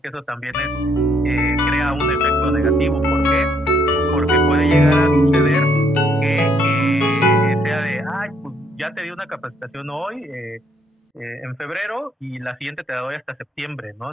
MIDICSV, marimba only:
0, 0, Header, 1, 2, 480
1, 0, Start_track
1, 0, Key_signature, 3, "major"
1, 0, Tempo, 416667
1, 631, Time_signature, 4, 2, 24, 8
1, 12794, End_track
2, 0, Start_track
2, 0, Title_t, "Marimba"
2, 0, Program_c, 0, 12
2, 866, Note_on_c, 0, 62, 59
2, 1107, Note_on_c, 0, 66, 54
2, 1181, Note_off_c, 0, 62, 0
2, 1422, Note_off_c, 0, 66, 0
2, 2310, Note_on_c, 0, 66, 56
2, 2623, Note_off_c, 0, 66, 0
2, 2788, Note_on_c, 0, 62, 68
2, 3031, Note_on_c, 0, 66, 65
2, 3102, Note_off_c, 0, 62, 0
2, 3343, Note_off_c, 0, 66, 0
2, 4231, Note_on_c, 0, 66, 69
2, 4543, Note_off_c, 0, 66, 0
2, 4712, Note_on_c, 0, 62, 76
2, 4950, Note_on_c, 0, 66, 70
2, 5024, Note_off_c, 0, 62, 0
2, 5263, Note_off_c, 0, 66, 0
2, 5427, Note_on_c, 0, 71, 72
2, 5742, Note_off_c, 0, 71, 0
2, 5907, Note_on_c, 0, 61, 88
2, 6149, Note_on_c, 0, 66, 62
2, 6222, Note_off_c, 0, 61, 0
2, 6463, Note_off_c, 0, 66, 0
2, 6629, Note_on_c, 0, 64, 61
2, 6868, Note_on_c, 0, 68, 57
2, 6943, Note_off_c, 0, 64, 0
2, 7182, Note_off_c, 0, 68, 0
2, 7349, Note_on_c, 0, 71, 66
2, 7663, Note_off_c, 0, 71, 0
2, 7830, Note_on_c, 0, 61, 71
2, 8072, Note_on_c, 0, 68, 64
2, 8143, Note_off_c, 0, 61, 0
2, 8314, Note_on_c, 0, 66, 71
2, 8384, Note_off_c, 0, 68, 0
2, 8536, Note_off_c, 0, 66, 0
2, 12794, End_track
0, 0, End_of_file